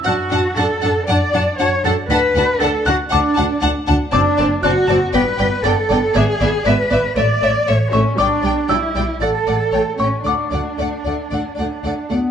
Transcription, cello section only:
\new Staff \with { instrumentName = "Cello section" } { \time 4/4 \key d \major \tempo 4 = 118 fis'4 a'4 d''4 cis''8 a'8 | b'4 a'8 fis'8 d'4 r4 | d'4 fis'4 b'4 a'4 | gis'4 b'4 d''4 cis''8 cis'8 |
d'4 e'4 a'4. cis'8 | d'2.~ d'8 r8 | }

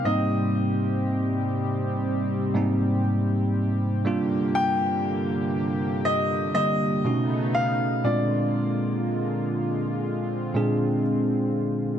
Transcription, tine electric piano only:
\new Staff \with { instrumentName = "Tine electric piano" } { \time 4/4 \key ees \major \tempo 4 = 60 <aes, g bes c' ees'>4. r4 <aes, g bes c' ees'>4 r8 | <g bes d' f'>4. r4 <d g bes g'>8 <b, a cis' dis' fis'>4 | <bes, aes c' d' f'>4. r4 <bes, aes c' d' aes'>4 r8 | }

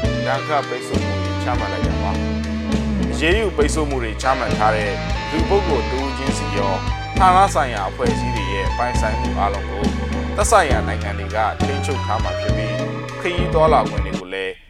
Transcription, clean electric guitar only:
\new Staff \with { instrumentName = "Clean electric guitar" } { \time 12/8 \key b \dorian \tempo 4. = 68 <b, dis a cis'>8 r4 <dis a cis'>8 r4 <b, dis a cis'>8 <dis a cis'>8 r8 <dis a cis'>8 <b, dis a cis'>8 r8 | <b, dis a cis'>8 r4 <dis a cis'>8 r4 <b, dis a cis'>8 <dis a cis'>8 r8 <dis a cis'>8 <b, dis a cis'>8 r8 | <a, g b cis'>8 r4 <g b cis'>8 r4 <a, g b cis'>8 <g b cis'>8 r8 <g b cis'>8 <a, g b cis'>8 r8 | <e gis d' fis'>8 r4 <gis d' fis'>8 r4 <b, dis a cis'>8 <dis a cis'>8 r8 <dis a cis'>8 <b, dis a cis'>8 r8 | }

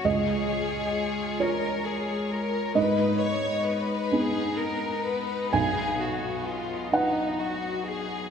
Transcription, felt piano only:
\new Staff \with { instrumentName = "Felt piano" } { \time 6/8 \key gis \dorian \tempo 4. = 44 << { dis''4. r4. | dis''2. | gis''4. fis''4. | } \\ { cis,4. <eis' cis''>4. | gis,4. <b dis'>4. | b,,4. <dis' b'>4. | } >> }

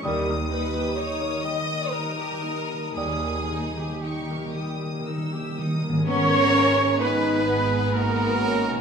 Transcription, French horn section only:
\new Staff \with { instrumentName = "French horn section" } { \time 3/4 \key gis \minor \tempo 4 = 63 <g dis'>2 <g dis'>4~ | <g dis'>4 <g dis'>4. r8 | b8 cis'8 dis'8 b4. | }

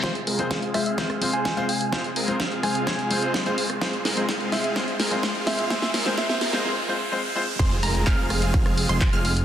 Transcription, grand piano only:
\new Staff \with { instrumentName = "Grand piano" } { \time 4/4 \key f \minor \tempo 4 = 127 <aes c' f' c''>16 r8 <aes c' f' c''>16 r8 <aes c' f' c''>16 r16 <aes c' f' c''>16 r16 <aes c' f' c''>8. <aes c' f' c''>16 r8 | <aes c' f' c''>16 r8 <aes c' f' c''>16 r8 <aes c' f' c''>16 r16 <aes c' f' c''>16 r16 <aes c' f' c''>8. <aes c' f' c''>16 r8 | <aes c' f' c''>16 r8 <aes c' f' c''>16 r8 <aes c' f' c''>16 r16 <aes c' f' c''>16 r8 <aes c' f' c''>16 r8 <aes c' f' c''>16 r16 | <aes c' f' c''>16 r8 <aes c' f' c''>16 <aes c' f' c''>16 r8 <aes c' f' c''>16 <aes c' f' c''>16 r16 <aes c' f' c''>16 r16 <aes c' f' c''>16 r16 <aes c' f' c''>16 r16 |
r1 | }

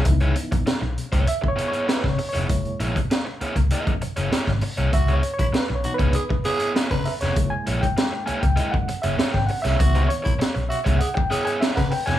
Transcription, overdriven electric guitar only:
\new Staff \with { instrumentName = "Overdriven electric guitar" } { \time 4/4 \key cis \dorian \tempo 4 = 98 r16 <b e' gis' cis''>16 r4 r16 <b e' gis' cis''>16 r8 <b e' gis' cis''>16 <b e' gis' cis''>16 <b e' gis' cis''>16 r8 <b e' gis' cis''>16 | r8 <ais e' gis' cis''>16 r8. <ais e' gis' cis''>16 r16 <ais e' gis' dis''>16 r8 <ais e' gis' cis''>16 <ais e' gis' cis''>16 r8 <ais e' gis' cis''>16 | r16 <b e' gis' cis''>16 r4 r16 <b e' gis' cis''>16 r8 <b e' gis' cis''>16 <b e' gis' cis''>16 <b e' gis' cis''>16 r8 <b e' gis' cis''>16 | r8 <ais e' gis' cis''>16 r8. <ais e' gis' cis''>16 r16 <ais e' gis' dis''>16 r8 <ais e' gis' cis''>16 <ais e' gis' cis''>16 r8 <ais e' gis' cis''>16 |
r16 <b e' gis' cis''>16 r4 r16 <b e' gis' cis''>16 r8 <b e' gis' cis''>16 <b e' gis' cis''>16 <b e' gis'>16 r8 <b e' gis' cis''>16 | }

